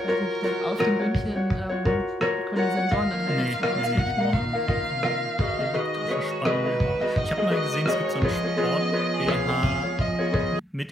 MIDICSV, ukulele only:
0, 0, Header, 1, 2, 480
1, 0, Start_track
1, 0, Key_signature, 6, "major"
1, 0, Tempo, 706714
1, 60, Time_signature, 4, 2, 24, 8
1, 7195, End_track
2, 0, Start_track
2, 0, Title_t, "Ukulele"
2, 0, Program_c, 0, 24
2, 54, Note_on_c, 0, 65, 73
2, 54, Note_on_c, 0, 70, 64
2, 56, Note_on_c, 0, 66, 71
2, 61, Note_on_c, 0, 73, 78
2, 284, Note_off_c, 0, 70, 0
2, 292, Note_off_c, 0, 65, 0
2, 292, Note_on_c, 0, 70, 55
2, 297, Note_off_c, 0, 73, 0
2, 298, Note_off_c, 0, 66, 0
2, 301, Note_on_c, 0, 65, 53
2, 305, Note_on_c, 0, 73, 63
2, 307, Note_on_c, 0, 66, 62
2, 527, Note_off_c, 0, 70, 0
2, 533, Note_off_c, 0, 65, 0
2, 535, Note_off_c, 0, 66, 0
2, 535, Note_on_c, 0, 70, 76
2, 536, Note_off_c, 0, 73, 0
2, 541, Note_on_c, 0, 65, 80
2, 544, Note_on_c, 0, 66, 91
2, 544, Note_on_c, 0, 73, 80
2, 669, Note_off_c, 0, 73, 0
2, 677, Note_on_c, 0, 73, 55
2, 680, Note_off_c, 0, 66, 0
2, 681, Note_off_c, 0, 65, 0
2, 682, Note_off_c, 0, 70, 0
2, 688, Note_on_c, 0, 66, 48
2, 689, Note_on_c, 0, 65, 39
2, 913, Note_off_c, 0, 73, 0
2, 921, Note_off_c, 0, 66, 0
2, 921, Note_on_c, 0, 73, 48
2, 923, Note_off_c, 0, 65, 0
2, 929, Note_on_c, 0, 66, 46
2, 931, Note_on_c, 0, 65, 38
2, 1143, Note_off_c, 0, 73, 0
2, 1151, Note_on_c, 0, 73, 58
2, 1152, Note_off_c, 0, 66, 0
2, 1160, Note_off_c, 0, 65, 0
2, 1160, Note_on_c, 0, 66, 47
2, 1168, Note_on_c, 0, 65, 49
2, 1253, Note_off_c, 0, 65, 0
2, 1254, Note_off_c, 0, 73, 0
2, 1258, Note_off_c, 0, 66, 0
2, 1258, Note_on_c, 0, 70, 67
2, 1261, Note_on_c, 0, 65, 67
2, 1267, Note_on_c, 0, 66, 65
2, 1273, Note_on_c, 0, 73, 62
2, 1491, Note_off_c, 0, 70, 0
2, 1494, Note_off_c, 0, 65, 0
2, 1498, Note_off_c, 0, 66, 0
2, 1499, Note_on_c, 0, 70, 83
2, 1501, Note_off_c, 0, 73, 0
2, 1503, Note_on_c, 0, 65, 79
2, 1506, Note_on_c, 0, 66, 85
2, 1509, Note_on_c, 0, 73, 86
2, 1729, Note_off_c, 0, 70, 0
2, 1733, Note_off_c, 0, 65, 0
2, 1737, Note_on_c, 0, 70, 57
2, 1738, Note_off_c, 0, 66, 0
2, 1741, Note_on_c, 0, 65, 60
2, 1745, Note_off_c, 0, 73, 0
2, 1746, Note_on_c, 0, 66, 66
2, 1754, Note_on_c, 0, 73, 61
2, 1870, Note_off_c, 0, 73, 0
2, 1879, Note_off_c, 0, 66, 0
2, 1879, Note_on_c, 0, 73, 50
2, 1883, Note_off_c, 0, 70, 0
2, 1884, Note_off_c, 0, 65, 0
2, 1887, Note_on_c, 0, 66, 40
2, 1892, Note_on_c, 0, 65, 39
2, 1970, Note_off_c, 0, 65, 0
2, 1975, Note_on_c, 0, 75, 63
2, 1978, Note_off_c, 0, 73, 0
2, 1978, Note_on_c, 0, 65, 67
2, 1979, Note_off_c, 0, 66, 0
2, 1981, Note_on_c, 0, 70, 69
2, 1984, Note_on_c, 0, 77, 75
2, 2212, Note_off_c, 0, 75, 0
2, 2218, Note_off_c, 0, 65, 0
2, 2221, Note_off_c, 0, 70, 0
2, 2221, Note_on_c, 0, 75, 54
2, 2223, Note_off_c, 0, 77, 0
2, 2226, Note_on_c, 0, 65, 55
2, 2231, Note_on_c, 0, 70, 55
2, 2234, Note_on_c, 0, 77, 64
2, 2453, Note_off_c, 0, 75, 0
2, 2456, Note_off_c, 0, 70, 0
2, 2457, Note_off_c, 0, 65, 0
2, 2460, Note_off_c, 0, 77, 0
2, 2461, Note_on_c, 0, 75, 69
2, 2464, Note_on_c, 0, 70, 75
2, 2465, Note_on_c, 0, 65, 82
2, 2468, Note_on_c, 0, 77, 85
2, 2598, Note_off_c, 0, 77, 0
2, 2604, Note_off_c, 0, 70, 0
2, 2605, Note_off_c, 0, 75, 0
2, 2606, Note_on_c, 0, 77, 42
2, 2607, Note_off_c, 0, 65, 0
2, 2612, Note_on_c, 0, 70, 43
2, 2619, Note_on_c, 0, 65, 37
2, 2834, Note_off_c, 0, 77, 0
2, 2841, Note_off_c, 0, 70, 0
2, 2842, Note_on_c, 0, 77, 46
2, 2846, Note_off_c, 0, 65, 0
2, 2849, Note_on_c, 0, 70, 39
2, 2855, Note_on_c, 0, 65, 34
2, 3070, Note_off_c, 0, 77, 0
2, 3077, Note_off_c, 0, 70, 0
2, 3079, Note_on_c, 0, 77, 46
2, 3085, Note_off_c, 0, 65, 0
2, 3085, Note_on_c, 0, 70, 46
2, 3093, Note_on_c, 0, 65, 44
2, 3170, Note_off_c, 0, 65, 0
2, 3173, Note_on_c, 0, 75, 53
2, 3174, Note_off_c, 0, 70, 0
2, 3178, Note_off_c, 0, 77, 0
2, 3179, Note_on_c, 0, 65, 58
2, 3183, Note_on_c, 0, 70, 58
2, 3186, Note_on_c, 0, 77, 58
2, 3411, Note_off_c, 0, 75, 0
2, 3415, Note_off_c, 0, 65, 0
2, 3419, Note_on_c, 0, 75, 69
2, 3420, Note_off_c, 0, 70, 0
2, 3422, Note_off_c, 0, 77, 0
2, 3423, Note_on_c, 0, 65, 71
2, 3428, Note_on_c, 0, 70, 75
2, 3430, Note_on_c, 0, 77, 84
2, 3657, Note_off_c, 0, 75, 0
2, 3658, Note_off_c, 0, 65, 0
2, 3660, Note_on_c, 0, 66, 69
2, 3660, Note_on_c, 0, 71, 64
2, 3662, Note_off_c, 0, 70, 0
2, 3665, Note_on_c, 0, 68, 67
2, 3666, Note_off_c, 0, 77, 0
2, 3673, Note_on_c, 0, 75, 74
2, 3789, Note_off_c, 0, 75, 0
2, 3797, Note_off_c, 0, 68, 0
2, 3797, Note_on_c, 0, 75, 50
2, 3802, Note_off_c, 0, 66, 0
2, 3805, Note_off_c, 0, 71, 0
2, 3805, Note_on_c, 0, 68, 43
2, 3810, Note_on_c, 0, 66, 39
2, 3892, Note_off_c, 0, 66, 0
2, 3896, Note_off_c, 0, 75, 0
2, 3896, Note_on_c, 0, 71, 68
2, 3898, Note_off_c, 0, 68, 0
2, 3900, Note_on_c, 0, 66, 75
2, 3904, Note_on_c, 0, 75, 75
2, 3906, Note_on_c, 0, 68, 74
2, 4129, Note_off_c, 0, 71, 0
2, 4131, Note_off_c, 0, 66, 0
2, 4138, Note_on_c, 0, 71, 58
2, 4139, Note_off_c, 0, 68, 0
2, 4139, Note_off_c, 0, 75, 0
2, 4139, Note_on_c, 0, 66, 56
2, 4147, Note_on_c, 0, 68, 63
2, 4147, Note_on_c, 0, 75, 59
2, 4372, Note_off_c, 0, 71, 0
2, 4377, Note_off_c, 0, 66, 0
2, 4379, Note_off_c, 0, 68, 0
2, 4379, Note_off_c, 0, 75, 0
2, 4380, Note_on_c, 0, 71, 78
2, 4385, Note_on_c, 0, 66, 72
2, 4387, Note_on_c, 0, 68, 73
2, 4388, Note_on_c, 0, 75, 85
2, 4514, Note_off_c, 0, 75, 0
2, 4520, Note_off_c, 0, 68, 0
2, 4522, Note_on_c, 0, 75, 47
2, 4525, Note_off_c, 0, 71, 0
2, 4528, Note_off_c, 0, 66, 0
2, 4528, Note_on_c, 0, 68, 39
2, 4538, Note_on_c, 0, 66, 36
2, 4754, Note_off_c, 0, 75, 0
2, 4759, Note_off_c, 0, 68, 0
2, 4762, Note_on_c, 0, 75, 48
2, 4768, Note_on_c, 0, 68, 42
2, 4770, Note_off_c, 0, 66, 0
2, 4778, Note_on_c, 0, 66, 38
2, 5004, Note_off_c, 0, 75, 0
2, 5007, Note_off_c, 0, 68, 0
2, 5012, Note_off_c, 0, 66, 0
2, 5012, Note_on_c, 0, 75, 49
2, 5014, Note_on_c, 0, 68, 45
2, 5021, Note_on_c, 0, 66, 43
2, 5094, Note_off_c, 0, 66, 0
2, 5097, Note_on_c, 0, 71, 60
2, 5098, Note_off_c, 0, 68, 0
2, 5102, Note_on_c, 0, 66, 64
2, 5103, Note_off_c, 0, 75, 0
2, 5106, Note_on_c, 0, 68, 57
2, 5111, Note_on_c, 0, 75, 64
2, 5334, Note_off_c, 0, 71, 0
2, 5337, Note_off_c, 0, 66, 0
2, 5339, Note_off_c, 0, 68, 0
2, 5343, Note_on_c, 0, 71, 67
2, 5345, Note_off_c, 0, 75, 0
2, 5345, Note_on_c, 0, 66, 70
2, 5347, Note_on_c, 0, 68, 76
2, 5353, Note_on_c, 0, 75, 90
2, 5582, Note_off_c, 0, 71, 0
2, 5583, Note_off_c, 0, 66, 0
2, 5585, Note_off_c, 0, 68, 0
2, 5588, Note_off_c, 0, 75, 0
2, 5590, Note_on_c, 0, 71, 61
2, 5593, Note_on_c, 0, 65, 62
2, 5597, Note_on_c, 0, 68, 62
2, 5600, Note_on_c, 0, 73, 65
2, 5726, Note_off_c, 0, 73, 0
2, 5727, Note_off_c, 0, 68, 0
2, 5730, Note_off_c, 0, 71, 0
2, 5731, Note_off_c, 0, 65, 0
2, 5734, Note_on_c, 0, 73, 50
2, 5736, Note_on_c, 0, 68, 47
2, 5742, Note_on_c, 0, 65, 42
2, 5813, Note_off_c, 0, 65, 0
2, 5816, Note_off_c, 0, 73, 0
2, 5817, Note_off_c, 0, 68, 0
2, 5819, Note_on_c, 0, 71, 69
2, 5821, Note_on_c, 0, 65, 72
2, 5824, Note_on_c, 0, 73, 80
2, 5825, Note_on_c, 0, 68, 79
2, 6053, Note_off_c, 0, 71, 0
2, 6058, Note_off_c, 0, 65, 0
2, 6059, Note_off_c, 0, 68, 0
2, 6061, Note_on_c, 0, 71, 63
2, 6063, Note_off_c, 0, 73, 0
2, 6066, Note_on_c, 0, 65, 62
2, 6067, Note_on_c, 0, 68, 59
2, 6074, Note_on_c, 0, 73, 67
2, 6285, Note_off_c, 0, 71, 0
2, 6288, Note_off_c, 0, 65, 0
2, 6291, Note_off_c, 0, 68, 0
2, 6293, Note_on_c, 0, 71, 68
2, 6296, Note_off_c, 0, 73, 0
2, 6297, Note_on_c, 0, 65, 74
2, 6299, Note_on_c, 0, 68, 80
2, 6304, Note_on_c, 0, 73, 83
2, 6432, Note_off_c, 0, 73, 0
2, 6440, Note_off_c, 0, 68, 0
2, 6440, Note_on_c, 0, 73, 44
2, 6441, Note_off_c, 0, 71, 0
2, 6443, Note_off_c, 0, 65, 0
2, 6448, Note_on_c, 0, 68, 45
2, 6453, Note_on_c, 0, 65, 40
2, 6670, Note_off_c, 0, 73, 0
2, 6678, Note_on_c, 0, 73, 44
2, 6682, Note_off_c, 0, 68, 0
2, 6685, Note_off_c, 0, 65, 0
2, 6690, Note_on_c, 0, 68, 38
2, 6694, Note_on_c, 0, 65, 41
2, 6911, Note_off_c, 0, 73, 0
2, 6916, Note_off_c, 0, 68, 0
2, 6919, Note_on_c, 0, 73, 55
2, 6920, Note_off_c, 0, 65, 0
2, 6924, Note_on_c, 0, 68, 44
2, 6929, Note_on_c, 0, 65, 45
2, 7007, Note_off_c, 0, 65, 0
2, 7011, Note_off_c, 0, 68, 0
2, 7014, Note_on_c, 0, 71, 60
2, 7016, Note_off_c, 0, 73, 0
2, 7016, Note_on_c, 0, 65, 58
2, 7019, Note_on_c, 0, 68, 67
2, 7024, Note_on_c, 0, 73, 67
2, 7195, Note_off_c, 0, 65, 0
2, 7195, Note_off_c, 0, 68, 0
2, 7195, Note_off_c, 0, 71, 0
2, 7195, Note_off_c, 0, 73, 0
2, 7195, End_track
0, 0, End_of_file